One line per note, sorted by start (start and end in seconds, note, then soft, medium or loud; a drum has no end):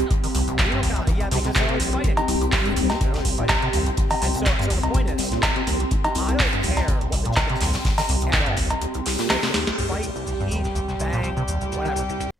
0.00 12.31 C4 medium
0.00 12.31 G4 medium
0.00 12.31 G5 medium
0.00 12.31 C6 medium
0.00 closed hi-hat soft
0.11 0.15 C2 medium
0.11 kick loud
0.11 closed hi-hat medium
0.24 0.27 D#3 medium
0.24 closed hi-hat soft
0.24 open hi-hat medium
0.35 0.42 C2 medium
0.35 0.52 C2 loud
0.35 closed hi-hat medium
0.35 open hi-hat loud
0.48 0.57 C2 medium
0.48 closed hi-hat soft
0.59 0.66 C2 loud
0.59 kick loud
0.59 snare loud
0.59 clap loud
0.59 closed hi-hat medium
0.72 0.81 G2 medium
0.72 closed hi-hat soft
0.83 1.01 C2 medium
0.83 0.94 D#2 medium
0.83 kick medium
0.83 closed hi-hat medium
0.83 open hi-hat loud
0.96 1.00 C2 loud
0.96 closed hi-hat soft
1.07 1.12 D2 medium
1.07 kick loud
1.07 closed hi-hat medium
1.20 1.27 C2 medium
1.20 closed hi-hat soft
1.31 1.49 C2 loud
1.31 1.39 C3 loud
1.31 snare soft
1.31 closed hi-hat medium
1.31 open hi-hat loud
1.44 1.51 C3 medium
1.44 snare soft
1.44 closed hi-hat soft
1.55 1.67 C3 loud
1.55 kick loud
1.55 snare loud
1.55 clap loud
1.55 closed hi-hat medium
1.69 1.78 C3 loud
1.69 closed hi-hat soft
1.80 1.98 A#1 loud
1.80 1.91 C2 medium
1.80 closed hi-hat medium
1.80 open hi-hat loud
1.93 1.99 C2 medium
1.93 closed hi-hat soft
2.04 2.08 C2 medium
2.04 kick loud
2.04 closed hi-hat medium
2.17 2.21 D#3 medium
2.17 closed hi-hat soft
2.17 cowbell medium
2.28 2.36 C2 medium
2.28 2.46 C2 loud
2.28 closed hi-hat medium
2.28 open hi-hat loud
2.41 2.51 C2 medium
2.41 closed hi-hat soft
2.52 kick loud
2.52 snare loud
2.52 clap loud
2.52 closed hi-hat medium
2.52 open hi-hat medium
2.66 2.75 G2 medium
2.66 closed hi-hat soft
2.76 2.94 C2 medium
2.76 2.88 D#2 medium
2.76 closed hi-hat medium
2.76 open hi-hat loud
2.90 2.93 C2 loud
2.90 snare medium
2.90 closed hi-hat soft
2.90 cowbell soft
3.01 3.05 D2 medium
3.01 kick loud
3.01 closed hi-hat medium
3.14 3.20 C2 medium
3.14 snare medium
3.14 closed hi-hat soft
3.25 3.43 C2 loud
3.25 3.36 C2 medium
3.25 kick medium
3.25 closed hi-hat medium
3.25 open hi-hat loud
3.38 3.47 A#2 medium
3.38 closed hi-hat soft
3.49 3.57 C2 medium
3.49 kick loud
3.49 snare loud
3.49 clap loud
3.49 closed hi-hat medium
3.49 cowbell medium
3.62 3.69 C3 loud
3.62 closed hi-hat soft
3.73 3.91 C2 medium
3.73 3.84 D#2 medium
3.73 closed hi-hat medium
3.73 open hi-hat loud
3.86 3.90 C2 medium
3.86 closed hi-hat soft
3.97 4.02 C2 medium
3.97 kick loud
3.97 closed hi-hat medium
4.10 4.15 D#3 medium
4.10 closed hi-hat soft
4.10 open hi-hat medium
4.10 cowbell medium
4.22 4.29 C2 medium
4.22 4.40 C2 loud
4.22 closed hi-hat medium
4.22 open hi-hat loud
4.35 4.44 C2 medium
4.35 closed hi-hat soft
4.35 closed hi-hat medium
4.46 4.53 C2 loud
4.46 kick loud
4.46 snare loud
4.46 clap loud
4.46 closed hi-hat medium
4.59 4.68 G2 medium
4.59 closed hi-hat soft
4.70 4.88 C2 medium
4.70 4.81 D#2 medium
4.70 kick medium
4.70 closed hi-hat medium
4.70 open hi-hat loud
4.83 4.87 C2 loud
4.83 closed hi-hat medium
4.83 cowbell soft
4.94 4.99 D2 medium
4.94 kick loud
4.94 closed hi-hat medium
5.08 5.14 C2 medium
5.08 closed hi-hat soft
5.18 5.30 C2 medium
5.18 5.36 C2 loud
5.18 snare soft
5.18 closed hi-hat medium
5.18 open hi-hat loud
5.32 5.41 A#2 medium
5.32 snare soft
5.32 closed hi-hat medium
5.43 5.50 C2 medium
5.43 kick loud
5.43 snare loud
5.43 clap loud
5.43 closed hi-hat medium
5.43 cowbell medium
5.56 5.62 C3 loud
5.56 closed hi-hat soft
5.67 5.85 C2 medium
5.67 5.78 D#2 medium
5.67 closed hi-hat medium
5.67 open hi-hat loud
5.80 5.84 C2 medium
5.80 closed hi-hat medium
5.91 5.96 C2 medium
5.91 kick loud
5.91 closed hi-hat medium
6.04 6.08 D#3 medium
6.04 closed hi-hat soft
6.04 cowbell medium
6.15 6.23 C2 medium
6.15 6.33 C2 loud
6.15 closed hi-hat medium
6.15 open hi-hat loud
6.29 6.38 C2 medium
6.29 closed hi-hat soft
6.29 closed hi-hat medium
6.39 kick loud
6.39 snare loud
6.39 clap loud
6.39 closed hi-hat medium
6.39 open hi-hat medium
6.53 6.62 G2 medium
6.53 closed hi-hat soft
6.63 6.82 C2 medium
6.63 6.75 D#2 medium
6.63 closed hi-hat medium
6.63 open hi-hat medium
6.77 6.81 C2 loud
6.77 snare medium
6.77 closed hi-hat medium
6.77 cowbell soft
6.88 6.92 D2 medium
6.88 kick loud
6.88 closed hi-hat medium
7.01 7.07 C2 medium
7.01 closed hi-hat soft
7.12 7.30 C2 loud
7.12 7.23 C2 medium
7.12 kick medium
7.12 closed hi-hat medium
7.12 open hi-hat loud
7.25 7.35 A#2 medium
7.25 closed hi-hat medium
7.36 7.44 C2 medium
7.36 kick loud
7.36 snare loud
7.36 clap loud
7.36 closed hi-hat medium
7.36 cowbell medium
7.50 7.56 C3 loud
7.50 closed hi-hat soft
7.60 7.78 C2 medium
7.60 7.72 D#2 medium
7.60 snare loud
7.60 open hi-hat medium
7.60 open hi-hat loud
7.74 7.77 C2 medium
7.74 snare loud
7.74 closed hi-hat medium
7.74 open hi-hat medium
7.85 7.89 C2 medium
7.85 kick loud
7.85 snare loud
7.85 closed hi-hat medium
7.85 open hi-hat medium
7.98 8.02 D#3 medium
7.98 snare loud
7.98 open hi-hat medium
7.98 cowbell medium
8.09 8.16 C2 medium
8.09 8.27 C2 loud
8.09 closed hi-hat medium
8.09 open hi-hat loud
8.21 8.31 C2 medium
8.21 closed hi-hat soft
8.21 closed hi-hat medium
8.33 8.40 C2 loud
8.33 kick loud
8.33 snare loud
8.33 clap loud
8.33 closed hi-hat medium
8.46 8.55 G2 medium
8.46 closed hi-hat soft
8.57 8.75 C2 medium
8.57 8.68 D#2 medium
8.57 kick medium
8.57 closed hi-hat medium
8.57 open hi-hat loud
8.70 8.74 C2 loud
8.70 closed hi-hat medium
8.70 closed hi-hat soft
8.70 cowbell soft
8.81 8.86 D2 medium
8.81 closed hi-hat medium
8.94 9.01 C2 medium
8.94 closed hi-hat soft
9.06 9.17 C2 medium
9.06 snare loud
9.06 open hi-hat medium
9.06 open hi-hat loud
9.18 9.28 A#2 medium
9.18 snare loud
9.18 closed hi-hat medium
9.18 open hi-hat medium
9.30 9.37 C2 medium
9.30 snare medium
9.30 snare loud
9.30 clap loud
9.30 closed hi-hat medium
9.30 open hi-hat medium
9.30 cowbell medium
9.42 9.49 C3 loud
9.42 snare medium
9.42 closed hi-hat soft
9.42 open hi-hat medium
9.54 9.65 D#2 medium
9.54 snare medium
9.54 closed hi-hat medium
9.54 open hi-hat loud
9.67 9.71 C2 medium
9.67 snare medium
9.67 snare soft
9.67 closed hi-hat medium
9.78 12.31 C2 medium
9.78 9.83 C2 medium
9.78 12.31 G3 medium
9.78 12.31 G4 medium
9.78 closed hi-hat medium
9.78 crash medium
9.78 sub drop medium
9.78 shaker soft
9.91 9.95 D#3 medium
9.91 closed hi-hat soft
9.91 shaker soft
10.03 10.10 C2 medium
10.03 closed hi-hat medium
10.03 shaker medium
10.16 10.25 C2 medium
10.16 closed hi-hat soft
10.16 shaker soft
10.26 10.34 C2 loud
10.26 open hi-hat medium
10.26 shaker soft
10.40 10.49 G2 medium
10.40 closed hi-hat soft
10.40 shaker soft
10.51 10.62 D#2 medium
10.51 closed hi-hat medium
10.51 shaker medium
10.64 10.68 C2 loud
10.64 snare soft
10.64 shaker soft
10.75 10.79 D2 medium
10.75 closed hi-hat medium
10.75 shaker soft
10.88 10.94 C2 medium
10.88 snare soft
10.88 shaker soft
10.99 11.10 C2 medium
10.99 closed hi-hat medium
10.99 shaker medium
11.12 11.22 A#2 medium
11.12 shaker soft
11.23 11.31 C2 medium
11.23 closed hi-hat medium
11.23 shaker soft
11.37 11.43 C3 loud
11.37 shaker soft
11.48 11.59 D#2 medium
11.48 closed hi-hat medium
11.48 shaker medium
11.61 11.65 C2 medium
11.61 closed hi-hat soft
11.61 shaker soft
11.72 11.76 C2 medium
11.72 closed hi-hat medium
11.72 shaker soft
11.85 11.89 D#3 medium
11.85 closed hi-hat soft
11.85 shaker soft
11.96 12.03 C2 medium
11.96 closed hi-hat medium
11.96 shaker medium
12.09 12.18 C2 medium
12.09 closed hi-hat soft
12.09 shaker soft
12.20 12.27 C2 loud
12.20 closed hi-hat medium
12.20 shaker soft